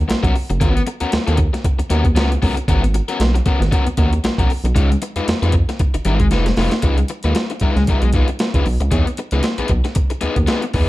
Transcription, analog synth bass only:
0.10 0.15 B1 medium
0.23 0.33 B1 medium
0.50 0.59 F#1 medium
0.61 0.82 G#1 loud
1.01 1.06 D#2 soft
1.13 1.19 D#2 soft
1.28 1.48 D#2 medium
1.79 1.84 D#2 soft
1.91 2.18 D#2 medium
2.17 2.37 C#2 loud
2.43 2.54 C#2 medium
2.68 3.01 G#1 loud
3.20 3.41 B1 loud
3.60 3.69 G#1 medium
3.87 3.91 D#2 soft
3.98 4.19 D#2 loud
4.24 4.30 B1 medium
4.38 4.47 B1 medium
4.64 4.73 B1 medium
4.76 4.97 C#2 loud
5.16 5.21 F2 soft
5.28 5.34 F2 medium
5.42 5.63 F2 medium
5.94 5.99 G#1 soft
6.05 6.33 G#1 medium
6.31 6.52 F1 medium
6.57 6.69 F1 medium
6.83 7.04 C#2 loud
7.24 7.34 D#2 medium
7.61 7.67 C#2 soft
7.76 7.86 C#2 medium
7.88 7.94 B1 medium
8.02 8.23 B1 medium
8.54 8.64 C#2 medium
8.66 8.78 B1 medium
8.81 8.90 C#2 medium
8.92 9.04 E2 medium
9.32 9.42 C#2 medium
9.58 9.63 B1 soft
9.70 9.82 B1 medium
10.23 10.28 D#2 soft
10.37 10.46 D#2 medium
10.74 10.86 E2 loud

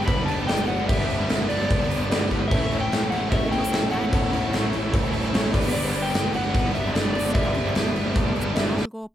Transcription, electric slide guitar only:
0.06 0.25 B5 loud
0.26 0.47 A5 loud
0.47 0.67 G5 loud
0.68 0.88 F#5 medium
0.88 1.48 E5 loud
1.49 2.26 D5 loud
2.48 2.80 E5 loud
2.81 3.10 G5 medium
3.10 3.30 F#5 medium
3.31 3.51 E5 medium
3.51 3.91 G5 loud
3.91 4.68 F#5 loud
5.73 6.04 D5 loud
6.02 6.31 G5 loud
6.35 6.74 F#5 loud
6.74 6.93 E5 medium
6.94 7.12 D5 loud
7.13 7.34 D5 loud
7.34 8.52 E5 medium

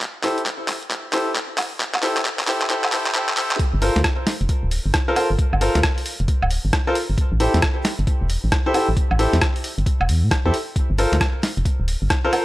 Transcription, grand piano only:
0.24 0.40 E4 medium
0.24 0.40 G4 medium
0.24 0.40 A4 medium
0.24 0.40 C5 medium
1.13 1.29 E4 medium
1.13 1.29 G4 medium
1.13 1.29 A4 medium
1.13 1.29 C5 medium
2.03 2.19 E4 medium
2.03 2.19 G4 medium
2.03 2.19 A4 medium
2.03 2.19 C5 medium
2.47 2.64 E4 medium
2.47 2.64 G4 medium
2.47 2.64 A4 medium
2.47 2.64 C5 medium
2.70 2.86 E4 medium
2.70 2.86 G4 medium
2.70 2.86 A4 medium
2.70 2.86 C5 loud
2.92 3.09 E4 medium
2.92 3.09 G4 medium
2.92 3.09 A4 medium
2.92 3.09 C5 loud
3.15 3.31 E4 medium
3.15 3.31 G4 medium
3.15 3.31 A4 medium
3.15 3.31 C5 loud
3.37 3.53 E4 medium
3.37 3.53 G4 medium
3.37 3.53 A4 medium
3.37 3.53 C5 loud
3.82 3.98 F4 medium
3.82 3.98 A4 medium
3.82 3.98 A#4 medium
3.82 3.98 C5 medium
5.08 5.15 F4 medium
5.08 5.15 A4 medium
5.08 5.15 A#4 medium
5.08 5.15 C5 loud
5.16 5.27 F4 medium
5.16 5.27 A4 medium
5.16 5.27 A#4 medium
5.16 5.27 C5 medium
5.61 5.77 F4 medium
5.61 5.77 A4 medium
5.61 5.77 A#4 medium
5.61 5.77 C5 medium
6.87 6.94 F4 loud
6.87 6.94 A4 medium
6.87 6.94 A#4 medium
6.87 6.94 C5 loud
7.40 7.56 E4 medium
7.40 7.56 G4 medium
7.40 7.56 A4 medium
7.40 7.56 C5 medium
8.66 8.73 E4 medium
8.66 8.73 G4 medium
8.66 8.73 A4 medium
8.66 8.73 C5 loud
8.74 8.86 E4 medium
8.74 8.86 G4 medium
8.74 8.86 A4 medium
8.74 8.86 C5 medium
9.19 9.35 E4 medium
9.19 9.35 G4 medium
9.19 9.35 A4 medium
9.19 9.35 C5 loud
10.45 10.52 E4 medium
10.45 10.52 G4 medium
10.45 10.52 A4 medium
10.45 10.52 C5 loud
10.98 11.15 F4 medium
10.98 11.15 A4 medium
10.98 11.15 A#4 medium
10.98 11.15 C5 medium
12.25 12.31 F4 loud
12.25 12.31 A4 medium
12.25 12.31 A#4 medium
12.25 12.31 C5 loud
12.33 12.44 F4 medium
12.33 12.44 A4 medium
12.33 12.44 A#4 medium
12.33 12.44 C5 medium

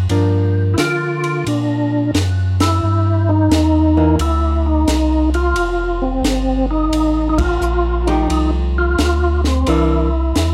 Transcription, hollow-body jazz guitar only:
0.10 2.01 F3 soft
0.10 2.01 A#3 soft
0.10 2.01 D4 medium
3.97 4.17 E3 medium
3.97 4.17 A#3 medium
8.08 8.94 F3 soft
8.08 8.94 A3 medium
8.08 8.94 D#4 medium
8.08 8.95 G4 medium
9.67 10.08 E3 medium
9.67 10.08 A#3 medium
9.67 10.09 D4 medium

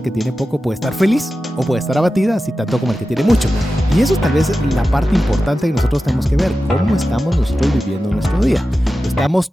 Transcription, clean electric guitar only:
0.00 0.79 B2 medium
0.00 0.79 C#4 medium
0.00 0.79 D#4 medium
0.00 0.79 F#4 medium
0.00 0.79 A4 medium
0.82 2.06 E3 medium
0.82 2.06 B3 medium
0.82 2.06 D#4 medium
0.82 2.06 F#4 medium
0.82 2.06 G#4 medium
3.29 3.40 B3 medium
3.29 3.40 D#4 medium
3.29 3.40 F#4 medium
3.29 3.40 G#4 medium
4.22 4.39 B3 medium
4.22 4.39 D#4 medium
4.22 4.39 F#4 medium
4.22 4.39 B4 medium
5.77 5.87 B3 medium
5.77 5.87 D#4 medium
5.77 5.87 E4 medium
5.77 5.87 G#4 medium
6.70 6.80 B3 medium
6.70 6.80 D#4 medium
6.70 6.80 E4 medium
6.70 6.80 G#4 medium
8.24 8.35 C#4 medium
8.24 8.35 D#4 medium
8.24 8.35 F#4 medium
8.24 8.35 A4 loud
9.17 9.27 C#4 medium
9.17 9.27 D#4 medium
9.17 9.27 F#4 medium
9.17 9.27 B4 loud

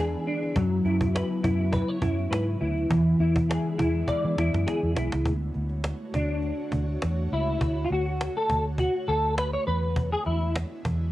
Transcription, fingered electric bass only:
0.00 0.14 E2 loud
0.56 0.79 F#2 loud
0.85 1.21 F#2 loud
1.44 1.80 F#2 loud
2.02 2.26 F#2 loud
2.31 2.55 G#2 medium
2.61 2.85 D2 medium
2.90 3.14 E2 loud
3.19 3.56 E2 medium
3.79 4.02 E2 medium
4.24 4.35 E3 medium
4.37 4.50 E2 loud
4.53 4.64 F#2 medium
4.83 4.94 E2 medium
4.96 5.09 B1 medium
5.13 5.23 C#2 medium
5.26 5.49 D2 loud
5.55 5.92 D2 medium
6.14 6.50 D2 medium
6.72 6.96 D2 loud
7.03 7.27 E2 medium
7.32 7.55 C#2 medium
7.61 7.85 D2 loud
7.90 8.27 D2 medium
8.50 8.86 D2 loud
9.08 9.55 D2 loud
9.67 10.14 E2 medium
10.26 10.63 E2 medium
10.85 11.11 E2 medium

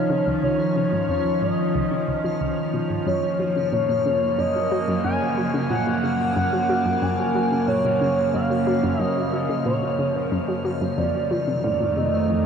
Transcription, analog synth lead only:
0.00 0.27 C#5 medium
0.43 1.05 C#5 loud
1.09 1.40 C#5 medium
1.42 2.70 D#5 loud
3.06 3.68 C#5 loud
3.73 4.40 C#5 loud
4.39 5.04 D#5 loud
5.04 5.50 G#5 loud
5.71 6.32 F#5 loud
6.36 7.04 F#5 loud
7.02 7.67 G#5 loud
7.68 8.30 C#5 loud
8.34 9.01 F5 loud
9.01 9.33 D#5 loud
9.33 9.65 D#5 loud
9.66 10.61 C#5 medium
10.97 11.60 D5 loud
11.63 11.98 D5 loud
11.96 12.45 D#5 loud

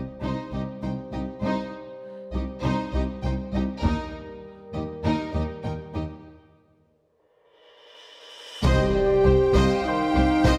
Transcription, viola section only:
0.23 0.51 D#4 soft
0.53 0.61 D#4 soft
0.84 0.92 D#4 soft
1.13 1.21 D#4 soft
1.44 1.72 D#4 soft
2.34 2.42 D#4 soft
2.63 2.91 D#4 medium
2.94 3.02 D#4 soft
3.25 3.33 D#4 soft
3.55 3.63 D#4 soft
3.84 4.12 D#4 medium
4.75 4.83 D#4 soft
5.05 5.33 D#4 medium
5.34 5.42 D#4 soft
5.65 5.73 D#4 soft
5.94 6.02 D#4 soft
8.65 8.93 C5 medium
9.25 9.33 C5 medium
9.55 9.83 C5 medium
10.15 10.23 C5 medium
10.45 10.59 C5 medium

